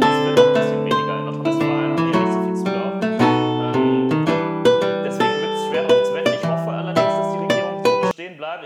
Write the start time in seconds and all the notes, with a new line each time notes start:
Already playing: A3 C4 F#4
0.02 D3 A4
0.37 B4
0.55 A3
0.91 C5
1.45 E4
1.61 D3
1.98 E3
2.13 F#3 A3 E4 F#4
2.66 G3
3.02 A3
3.19 B2 B3 D#4 F#4 A4
3.74 C3
4.11 D#3
4.27 E3 G3 D4 G4 B4
4.65 B4
4.82 G3
5.20 A4
5.74 B4
5.89 B4
6.26 D5
6.43 E3
6.96 G3 E5
7.50 D5
7.85 B4
8.03 F#3